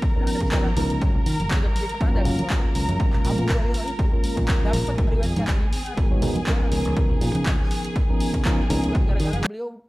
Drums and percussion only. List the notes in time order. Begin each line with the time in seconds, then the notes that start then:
0.02 kick, closed hi-hat
0.27 open hi-hat, tambourine
0.41 kick, closed hi-hat, tambourine, high conga
0.52 kick, clap, closed hi-hat, tambourine
0.66 high conga
0.77 open hi-hat, tambourine, high conga
0.90 closed hi-hat, tambourine
1.01 kick, closed hi-hat, tambourine
1.15 low conga
1.26 open hi-hat, tambourine
1.39 closed hi-hat, tambourine, high conga
1.51 kick, clap, closed hi-hat, tambourine
1.76 open hi-hat, tambourine
1.89 closed hi-hat, tambourine
2.01 kick, closed hi-hat
2.25 open hi-hat, tambourine, low conga
2.38 closed hi-hat, tambourine, high conga
2.50 kick, clap, closed hi-hat, tambourine
2.74 open hi-hat, tambourine
2.89 closed hi-hat, tambourine, high conga
3.00 kick, closed hi-hat, tambourine
3.13 clap, low conga
3.25 open hi-hat, tambourine
3.38 closed hi-hat, tambourine, high conga
3.49 kick, clap, closed hi-hat
3.74 open hi-hat, tambourine
3.88 closed hi-hat, tambourine
3.99 kick, closed hi-hat
4.24 open hi-hat, tambourine
4.37 kick, closed hi-hat, tambourine, high conga
4.48 kick, clap, closed hi-hat, tambourine
4.62 high conga
4.73 open hi-hat, tambourine, high conga
4.87 closed hi-hat, tambourine
4.98 kick, closed hi-hat
5.12 low conga
5.23 open hi-hat, tambourine
5.36 closed hi-hat, tambourine, high conga
5.48 kick, clap, closed hi-hat
5.73 open hi-hat, tambourine
5.86 closed hi-hat, tambourine
5.97 kick, closed hi-hat
6.22 open hi-hat, tambourine, low conga
6.35 closed hi-hat, tambourine, high conga
6.47 kick, clap, closed hi-hat, tambourine
6.71 open hi-hat, tambourine
6.85 closed hi-hat, tambourine, high conga
6.96 kick, closed hi-hat, tambourine
7.10 low conga
7.21 open hi-hat, tambourine
7.35 closed hi-hat, tambourine, high conga
7.46 kick, clap, closed hi-hat
7.71 open hi-hat, tambourine
7.84 closed hi-hat, tambourine
7.96 kick, closed hi-hat
8.20 open hi-hat, tambourine
8.34 kick, closed hi-hat, tambourine, high conga
8.45 kick, clap, closed hi-hat, tambourine
8.59 high conga
8.70 open hi-hat, tambourine, high conga
8.83 closed hi-hat, tambourine
8.95 kick, closed hi-hat, tambourine
9.09 low conga
9.19 open hi-hat, tambourine
9.32 closed hi-hat, tambourine, high conga